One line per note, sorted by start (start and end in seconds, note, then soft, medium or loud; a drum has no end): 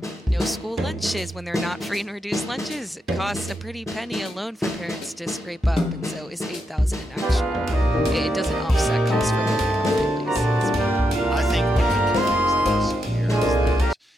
0.02 snare soft
0.27 kick medium
0.40 snare loud
0.40 hi-hat pedal medium
0.78 floor tom loud
1.04 snare soft
1.17 hi-hat pedal medium
1.54 snare loud
1.80 snare soft
1.93 hi-hat pedal medium
2.32 snare loud
2.57 snare medium
2.70 hi-hat pedal medium
3.08 floor tom loud
3.34 snare soft
3.47 hi-hat pedal medium
3.86 snare soft
4.12 snare medium
4.25 hi-hat pedal medium
4.62 snare loud
4.88 snare medium
5.01 hi-hat pedal medium
5.26 snare medium
5.64 kick medium
5.76 hi-hat pedal medium
5.76 high tom loud
6.02 snare medium
6.40 snare medium
6.53 hi-hat pedal medium
6.78 kick medium
6.92 snare soft
7.16 7.31 B3 medium
7.16 7.31 G4 medium
7.16 snare medium
7.21 7.31 D4 medium
7.21 7.32 F4 medium
7.21 7.32 B4 medium
7.21 7.32 D5 medium
7.21 7.32 G5 medium
7.29 7.70 B3 medium
7.29 7.70 F4 medium
7.29 kick medium
7.29 hi-hat pedal medium
7.34 7.70 D4 medium
7.34 7.70 G#4 medium
7.34 7.70 B4 medium
7.34 7.71 F5 loud
7.55 floor tom medium
7.67 7.81 C2 medium
7.67 9.95 C3 medium
7.67 8.07 G3 medium
7.67 9.20 A#3 medium
7.67 8.07 A#3 medium
7.67 9.20 C4 medium
7.67 9.20 D#4 medium
7.67 8.07 D#4 medium
7.67 ride medium
7.72 8.09 A#3 medium
7.72 8.08 G4 medium
7.72 8.09 D5 medium
7.72 8.09 D#5 loud
7.81 7.94 A#1 medium
7.94 8.06 G1 medium
7.94 8.06 D#3 medium
7.94 8.06 A#3 medium
7.94 8.06 C4 medium
7.94 8.06 D4 medium
7.94 8.06 G4 medium
8.05 8.44 D2 medium
8.05 8.46 G3 medium
8.05 8.46 A#3 medium
8.05 8.46 D#4 medium
8.05 hi-hat pedal medium
8.05 ride medium
8.10 8.47 A#3 medium
8.10 8.47 D#4 medium
8.10 8.47 G4 medium
8.10 8.47 D5 medium
8.44 8.82 D#2 medium
8.44 8.58 G3 medium
8.44 8.58 A#3 medium
8.44 ride medium
8.48 8.60 A#3 medium
8.48 8.60 D4 medium
8.48 8.59 D#4 medium
8.48 8.59 G4 medium
8.48 8.59 D#5 medium
8.69 9.07 D#4 medium
8.69 9.07 A#4 medium
8.69 9.07 D5 medium
8.69 9.07 G5 loud
8.69 kick loud
8.69 crash medium
8.73 9.07 A#3 loud
8.73 9.07 D#4 medium
8.73 9.08 G4 medium
8.82 9.20 A#2 medium
8.82 hi-hat pedal medium
9.07 9.20 G3 medium
9.07 9.21 A3 medium
9.07 10.20 A3 medium
9.07 9.20 C4 medium
9.07 9.21 D#4 medium
9.07 9.94 G4 loud
9.07 9.21 A4 medium
9.07 10.20 C5 loud
9.07 9.94 D#5 loud
9.07 10.20 A5 loud
9.07 ride medium
9.11 10.20 C3 loud
9.11 9.95 D#3 medium
9.20 9.58 A2 medium
9.20 9.98 G3 medium
9.20 9.98 A3 medium
9.20 9.98 D#4 medium
9.20 ride medium
9.46 snare medium
9.59 9.97 G2 medium
9.59 hi-hat pedal medium
9.59 ride medium
9.84 9.96 F#3 medium
9.84 9.97 A#3 medium
9.84 9.96 C4 medium
9.84 9.97 D4 medium
9.84 9.97 A4 medium
9.84 snare medium
9.84 ride medium
9.97 12.26 A#2 medium
9.97 10.75 C3 medium
9.97 10.35 D3 medium
9.97 10.75 F#3 medium
9.97 10.75 D4 medium
9.97 ride medium
10.25 10.37 C3 medium
10.25 10.37 F#3 medium
10.25 10.37 A#3 medium
10.25 10.36 F#4 medium
10.25 10.36 C5 medium
10.25 10.36 D5 medium
10.25 10.36 A#5 loud
10.35 10.60 A#2 medium
10.35 10.76 C3 medium
10.35 10.75 F#3 medium
10.35 10.76 A3 medium
10.35 10.75 F#4 loud
10.35 10.75 C5 medium
10.35 10.75 D5 medium
10.35 10.75 A5 loud
10.35 hi-hat pedal medium
10.35 ride medium
10.61 10.73 G3 medium
10.61 10.74 A#3 medium
10.61 10.74 D4 medium
10.61 10.74 F4 medium
10.61 10.74 A#4 medium
10.61 muted upright bass stroke soft
10.61 ride medium
10.74 11.11 G2 medium
10.74 12.26 D3 medium
10.74 12.26 G3 medium
10.74 11.11 A#3 loud
10.74 11.11 D4 medium
10.74 13.01 F4 medium
10.74 11.11 F4 loud
10.74 11.10 G4 medium
10.74 11.11 A#4 loud
10.74 11.11 D5 loud
10.74 11.11 G5 loud
10.74 ride medium
10.99 kick medium
11.11 11.49 C2 loud
11.11 11.52 A#3 medium
11.11 11.52 D4 medium
11.11 11.51 F4 medium
11.11 11.52 G4 medium
11.11 11.52 F5 loud
11.11 hi-hat pedal medium
11.11 ride medium
11.15 11.52 D4 medium
11.15 11.52 A#4 medium
11.37 ride medium
11.50 11.74 A#1 medium
11.50 11.76 A#3 medium
11.50 11.77 D4 loud
11.50 11.77 G4 loud
11.50 ride medium
11.55 11.78 F4 loud
11.55 11.79 A#4 medium
11.55 11.78 D5 medium
11.55 11.79 G5 loud
11.75 12.15 D3 loud
11.75 12.15 F3 loud
11.75 12.15 A#3 loud
11.75 12.16 G4 loud
11.75 12.16 D5 loud
11.75 12.15 F5 loud
11.75 12.16 A#5 loud
11.75 muted upright bass stroke soft
11.75 kick loud
11.75 crash medium
11.89 12.13 G1 loud
11.89 hi-hat pedal medium
12.14 12.99 D#3 loud
12.14 12.98 G#3 loud
12.14 12.26 G#3 medium
12.14 12.98 C4 loud
12.14 12.26 C4 medium
12.14 12.26 D#4 medium
12.14 12.26 F4 medium
12.14 12.99 G#4 loud
12.14 12.26 C5 medium
12.14 12.99 D#5 loud
12.14 12.99 F5 loud
12.14 12.99 C6 loud
12.14 muted upright bass stroke soft
12.14 snare medium
12.14 ride medium
12.27 12.65 F1 medium
12.27 13.03 D#3 medium
12.27 13.79 G#3 medium
12.27 13.03 C4 medium
12.27 ride medium
12.65 12.89 G#1 medium
12.65 12.88 G#3 medium
12.65 12.88 C4 medium
12.65 12.89 D#4 medium
12.65 12.89 F4 medium
12.65 12.89 C5 medium
12.65 hi-hat pedal medium
12.65 ride medium
12.90 muted upright bass stroke soft
12.90 ride medium
13.03 13.41 A#1 medium
13.03 13.79 C3 medium
13.03 13.79 A#3 medium
13.03 13.93 D4 medium
13.03 ride medium
13.28 13.76 D3 loud
13.28 13.77 F3 loud
13.28 13.77 G#3 medium
13.28 13.77 F4 loud
13.28 13.77 C5 medium
13.28 13.77 D5 medium
13.28 13.77 G#5 loud
13.28 snare medium
13.41 13.79 C2 medium
13.41 13.65 G#3 medium
13.41 13.64 C4 medium
13.41 13.65 D4 medium
13.41 13.65 F4 medium
13.41 13.65 A#4 medium
13.41 hi-hat pedal medium
13.41 ride medium
13.67 kick medium
13.67 ride medium
13.79 13.93 D#2 medium
13.79 13.93 D3 medium
13.79 13.93 G3 medium
13.79 13.93 G3 loud
13.79 13.93 A#3 medium
13.79 13.93 F4 medium
13.79 13.93 G4 loud
13.79 13.93 D5 loud
13.79 13.93 F5 loud
13.79 13.93 A#5 loud
13.79 ride medium